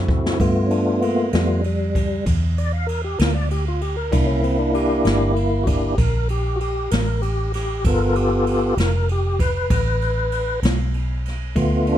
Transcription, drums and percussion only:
0.08 kick loud
0.26 snare medium
0.40 kick medium
0.40 ride medium
0.70 ride medium
1.02 ride medium
1.33 snare loud
1.33 ride medium
1.64 ride medium
1.95 kick medium
1.95 ride medium
2.26 kick loud
2.26 ride medium
2.58 ride medium
2.88 ride medium
3.19 snare loud
3.19 ride medium
3.51 ride medium
3.81 ride medium
4.12 kick loud
4.12 ride medium
4.44 ride medium
4.74 ride medium
5.05 snare loud
5.05 ride medium
5.36 ride medium
5.67 kick medium
5.67 ride medium
5.98 kick medium
5.98 ride medium
6.29 ride medium
6.60 ride medium
6.91 snare loud
6.91 ride medium
7.22 ride medium
7.54 snare soft
7.54 ride medium
7.84 kick medium
7.84 ride medium
8.15 ride medium
8.47 ride medium
8.78 snare loud
8.78 ride medium
9.09 ride medium
9.39 kick medium
9.39 ride medium
9.70 kick loud
9.70 ride medium
10.01 ride medium
10.32 ride medium
10.63 snare loud
10.63 ride medium
10.94 ride medium
11.25 snare soft
11.25 ride medium
11.56 kick loud
11.56 ride medium
11.87 ride medium

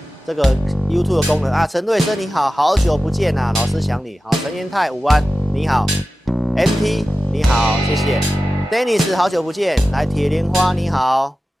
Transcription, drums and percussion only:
0.44 kick loud
0.44 closed hi-hat medium
1.22 closed hi-hat medium
2.00 snare loud
2.00 closed hi-hat medium
2.77 kick loud
2.77 closed hi-hat medium
3.55 closed hi-hat medium
4.32 snare loud
4.32 closed hi-hat medium
5.10 kick loud
5.10 closed hi-hat medium
5.88 closed hi-hat medium
6.66 snare loud
6.66 closed hi-hat medium
7.44 kick loud
7.44 crash loud
8.22 closed hi-hat medium
8.99 snare loud
8.99 closed hi-hat medium
9.77 kick loud
9.77 closed hi-hat medium
10.55 closed hi-hat medium

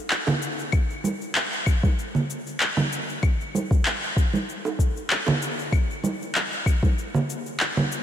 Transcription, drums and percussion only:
0.10 clap medium
0.10 cabasa soft
0.27 high bongo soft
0.27 low conga medium
0.27 cabasa soft
0.42 cabasa medium
0.59 cabasa soft
0.72 kick loud
0.72 cabasa soft
0.72 claves medium
0.90 cabasa soft
1.04 high conga medium
1.04 cabasa medium
1.22 cabasa soft
1.35 clap loud
1.35 cabasa soft
1.53 cabasa soft
1.66 kick loud
1.66 cabasa medium
1.66 claves medium
1.83 kick loud
1.83 high conga medium
1.83 cabasa soft
1.99 cabasa soft
2.15 low conga medium
2.15 cabasa soft
2.30 cabasa medium
2.47 cabasa soft
2.60 clap loud
2.60 cabasa soft
2.77 high conga medium
2.77 low conga medium
2.77 cabasa soft
2.92 cabasa medium
3.09 cabasa soft
3.23 kick loud
3.23 cabasa soft
3.23 claves medium
3.41 cabasa soft
3.55 high conga medium
3.55 cabasa medium
3.71 kick loud
3.71 cabasa soft
3.85 clap loud
3.85 cabasa soft
4.04 cabasa soft
4.17 kick medium
4.17 cabasa medium
4.33 high conga medium
4.33 cabasa soft
4.49 cabasa soft
4.65 high bongo soft
4.65 cabasa soft
4.79 kick medium
4.79 cabasa medium
4.97 cabasa soft
5.10 clap medium
5.10 cabasa soft
5.27 high bongo medium
5.27 low conga medium
5.27 cabasa soft
5.42 cabasa medium
5.59 cabasa soft
5.72 kick loud
5.72 cabasa soft
5.72 claves medium
5.91 cabasa soft
6.04 high conga medium
6.04 cabasa medium
6.22 cabasa soft
6.35 clap medium
6.35 cabasa soft
6.53 cabasa soft
6.66 kick loud
6.66 cabasa medium
6.66 claves medium
6.83 kick loud
6.83 high conga medium
6.83 cabasa soft
6.98 cabasa soft
7.14 low conga medium
7.14 cabasa soft
7.30 cabasa medium
7.46 cabasa soft
7.60 clap medium
7.60 cabasa soft
7.77 high conga medium
7.77 low conga medium
7.77 cabasa soft
7.92 cabasa medium

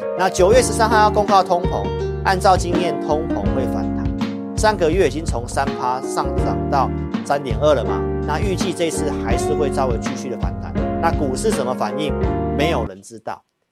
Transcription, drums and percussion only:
0.17 open hi-hat soft
0.37 closed hi-hat soft
0.53 kick loud
0.53 closed hi-hat medium
0.89 closed hi-hat medium
1.26 snare loud
1.26 clap medium
1.26 closed hi-hat medium
1.62 kick medium
1.62 closed hi-hat medium
1.85 closed hi-hat soft
1.99 closed hi-hat medium
2.36 closed hi-hat medium
2.57 kick medium
2.57 closed hi-hat soft
2.71 snare loud
2.71 clap medium
2.71 closed hi-hat medium
3.09 closed hi-hat medium
3.30 closed hi-hat soft
3.45 kick loud
3.45 closed hi-hat medium
3.82 closed hi-hat medium
4.04 kick medium
4.04 closed hi-hat soft
4.18 snare loud
4.18 clap medium
4.18 closed hi-hat medium
4.55 kick medium
4.55 closed hi-hat medium
4.91 kick medium
4.91 closed hi-hat medium
5.28 kick loud
5.28 closed hi-hat medium
5.50 closed hi-hat soft
5.64 snare loud
5.64 clap medium
5.64 closed hi-hat medium
6.02 closed hi-hat soft
6.22 closed hi-hat soft
6.38 kick loud
6.38 closed hi-hat medium
6.75 closed hi-hat medium
6.97 closed hi-hat soft
7.11 snare loud
7.11 clap medium
7.11 closed hi-hat medium
7.48 kick loud
7.48 closed hi-hat medium
7.71 closed hi-hat soft
7.85 closed hi-hat medium
8.22 closed hi-hat medium
8.42 kick medium
8.57 snare loud
8.57 clap medium
8.57 closed hi-hat medium
8.95 open hi-hat soft
9.15 closed hi-hat soft
9.31 kick loud
9.31 closed hi-hat medium
9.67 closed hi-hat medium
9.89 kick medium
9.89 closed hi-hat soft
10.03 snare loud
10.03 clap loud
10.03 closed hi-hat loud
10.40 kick medium
10.40 closed hi-hat medium
10.77 kick medium
10.77 closed hi-hat medium
11.13 kick loud
11.13 closed hi-hat medium
11.49 snare loud
11.49 clap medium
11.49 closed hi-hat medium
11.87 closed hi-hat medium
12.23 kick loud
12.23 closed hi-hat medium
12.60 closed hi-hat medium

